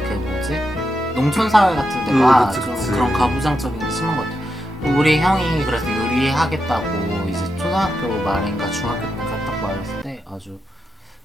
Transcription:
Already playing: B1 B2 D#3 A3 B3 D#4 F#4
0.00 C#4 C#5
0.25 C#4 C#5
0.50 D#4 D#5
0.74 E2 B2 A3 B3 E4 A4 E5
1.11 F4 F5
1.49 E4 E5
1.75 E2 E3 G#3 B3 E4 G#4 G#5
2.27 E4 E5
2.53 E4 E5
2.77 B1 B2 E3 G#3 B3 E4 G#4
3.05 G#4 G#5
3.80 A1 A2 E3 A3 C4 E4 A4 A5
4.80 B1 B2 D#3 A3 B3 D#4 F#5
4.84 F#4 F#5
5.32 B4 B5
5.59 A4 A5
5.82 E2 E3 G#3 B3 E4 G#4 G#5
6.33 C4 C5
6.58 D4 D5
6.81 F2 F3 A3 C4 E4 F4 A4 E5
7.09 F4 F5
7.33 E4 E5
7.58 D4 D5
7.80 E2 D3 E3 A3 B3 D4 E4
8.08 B3 B4
8.31 E2 D3 E3 G#3 B3 C4 D4 E4 C5
8.35 C5
8.58 D4 D5
8.82 A1 A2 C3 E3 A3 C4 E4
9.01 E4 E5
9.18 C4 C5
9.51 E4 E5
9.68 D4 D5
9.85 C4 C5

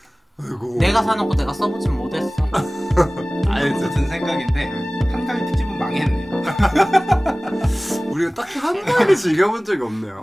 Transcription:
0.80 G3 C4 D4 F4 A4 A5, kick
1.20 G3 C4 D4 F4 A4
1.33 kick
1.59 G3 C4 D4 F4 A4
1.85 G3 C4 D4 F4 A4, kick
2.11 G3 C4 D4 F4 C5
2.38 kick
2.52 G3 C4 D4 F4 A4
2.90 F3 C4 D4 E4 A4, kick
3.30 F3 C4 D4 E4 A4
3.43 kick
3.69 F3 C4 D4 E4 A4
3.95 F3 C4 D4 E4 A4, kick
4.22 F3 C4 D4 E4 C5
4.49 kick
4.62 F3 A#3 C4 D4 A4
5.00 F3 A#3 C4 D4 A4, kick
5.41 F3 A#3 C4 D4 A4
5.54 kick
5.79 F3 A#3 C4 D4 A4
6.06 F3 A#3 C4 D4 A4, kick
6.32 F3 A#3 C4 D4 A#4
6.59 kick
6.72 F3 A#3 C4 D4 A4
7.11 G3 A#3 D4 E4 A4, kick
7.51 G3 A#3 D4 E4 A4
7.64 kick
7.90 G3 A#3 D4 E4 A4

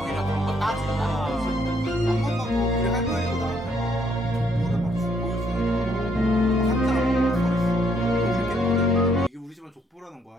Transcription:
0.07 G1 G2 G3 A#4 C5 E5 G5
0.27 A#4 C5 E5
0.47 A#4 C5 E5
0.66 G1 G2 C4 A#4 C5 E5 C6
0.87 A#4 C5 E5
0.96 A3 A5
1.06 A#3 A#4 C5 E5 A#5
1.25 A1 A2 C4 F4 C5 F5 C6
1.46 F4 C5 F5
1.65 F4 C5 F5
1.85 A1 A2 F4 C5 F5 F6
2.06 F4 C5 F5
2.16 C#4 C#6
2.26 D#4 F4 C5 F5 D#6
2.45 A#1 A#2 A#3 F4 C#5 F5 A#5
2.76 F#4
3.06 F1 F2 D#4 A4 C5 F5 D#6
3.27 C4 C6
3.48 A3 A5
3.68 A#1 A#2 A#3 A#4 C#5 F5 A#5
3.76 A#2
3.85 A#2
3.93 A#2
4.01 A#2
4.09 A#2
4.16 A#2
4.24 A#2
4.32 A#2
4.40 A#2
4.47 A#2
4.55 A#2
4.62 A#2
4.70 A#2
4.78 A#2
4.86 A#2
4.92 A#1 F3 F4 C#5 F5
5.53 A#3 F4 C#5
5.84 F#3
5.95 G#3
6.14 C2 C3 A3 F4 D#5
6.74 C4 D#4 F4 D#5
6.95 F4
7.15 D#4
7.34 A#1 F3 C#4 F4 C#5 F5
7.95 A#3 F4 C#5
8.27 F#3
8.36 G#3
8.54 F#1 A#3 F4 F#4 C#5
8.75 A#4
8.95 G#4
9.14 C#4 F4 F#4 C#5

